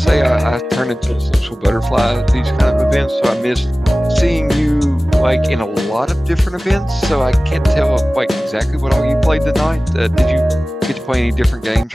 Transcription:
0.03 A#3 D#4 D#5
0.07 D#2 F4 G4, kick, closed hi-hat, shaker
0.12 C#5
0.26 shaker
0.40 A#4, shaker
0.56 shaker
0.71 snare, closed hi-hat, shaker
0.89 shaker
1.03 C#2, closed hi-hat, shaker
1.20 shaker
1.34 kick, closed hi-hat, shaker
1.52 shaker
1.65 A#1 C#5 G5, kick, closed hi-hat, shaker
1.83 F5 A#5, shaker
1.97 G1 C#5 G5, snare, closed hi-hat, shaker
2.15 A#4 D#5, shaker
2.28 D2, kick, shaker
2.46 G4 C#5, shaker
2.56 G#3 C#4 D#5
2.60 C#2 D#4 F4, kick, closed hi-hat, shaker
2.65 C#5
2.79 shaker
2.92 C#5, shaker
3.09 shaker
3.23 snare, closed hi-hat, shaker
3.42 shaker
3.55 C2, closed hi-hat, shaker
3.73 shaker
3.82 A#2 A#3
3.86 A#1 C#4 G#4 D#5, kick, closed hi-hat, shaker
3.91 C#5
4.04 shaker
4.17 G#1 C#5, kick, shaker
4.36 shaker
4.49 A#1, snare, closed hi-hat, shaker
4.67 shaker
4.82 E2, shaker
4.99 shaker
5.08 A#3 D#4 D#5
5.13 D#2 F4 G4, kick, closed hi-hat, shaker
5.17 C#5
5.31 shaker
5.43 A#4, shaker
5.61 shaker
5.76 snare, closed hi-hat, shaker
5.94 shaker
6.08 C#2, closed hi-hat, shaker
6.25 shaker
6.39 kick, closed hi-hat, shaker
6.57 snare, shaker
6.70 A#1 C#5 G5, kick, shaker
6.88 F5 A#5, shaker
7.02 G1 C#5 G5, snare, closed hi-hat, shaker
7.20 A#4 D#5, shaker
7.33 D2, kick, shaker
7.51 G4 C#5, shaker
7.61 G#3 C#4
7.65 C#2 D#4 F4 D#5, kick, closed hi-hat, shaker
7.70 C#5
7.84 shaker
7.95 C#5, shaker
8.14 shaker
8.28 snare, closed hi-hat, shaker
8.47 shaker
8.61 C2, closed hi-hat, shaker
8.78 shaker
8.87 A#2 A#3 D#5
8.91 A#1 C#4 G#4, kick, closed hi-hat, shaker
8.96 C#5
9.10 shaker
9.23 G#1 C#5, kick, shaker
9.41 shaker
9.55 A#1, snare, closed hi-hat, shaker
9.73 shaker
9.87 E2, shaker
10.04 shaker
10.13 A#3 D#4 D#5
10.18 D#2 F4 G4, kick, closed hi-hat, shaker
10.22 C#5
10.37 shaker
10.50 A#4, shaker
10.67 shaker
10.81 snare, closed hi-hat, shaker
11.00 shaker
11.13 C#2, closed hi-hat, shaker
11.31 shaker
11.44 kick, closed hi-hat, shaker
11.62 snare, shaker
11.76 A#1 C#5 G5, kick, closed hi-hat, shaker

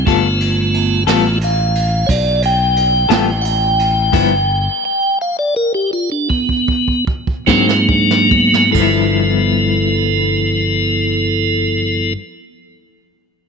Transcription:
0.06 G1 G3 A3 B3 F4 A4, kick, ride
0.40 ride
0.74 ride
1.07 A1 G3 A3 B3 F4 A4, snare, ride
1.41 F5, ride
1.75 ride
2.07 B1 C#5, kick, ride
2.11 D5
2.42 G5, ride
2.76 ride
3.09 A1 G3 B3 F4 A4 G5, snare, ride
3.42 F#5 G5, ride
3.79 ride
4.12 G1 G2 F3 B3 E4, kick, crash, ride
4.85 G5
5.21 F5
5.39 D5
5.56 A#4
5.74 G4
5.93 F4
6.12 D4
6.30 B3, kick
6.49 kick
6.68 kick
6.88 kick
7.07 kick
7.27 kick
7.47 G#2 F#3 A#3 C4 D4, kick, snare
7.68 C4, snare
7.89 D4, kick
8.11 snare
8.31 B3, kick
8.54 snare
8.71 G1 G2 F3 B3 E4 A4, kick, crash
8.79 B3 E4

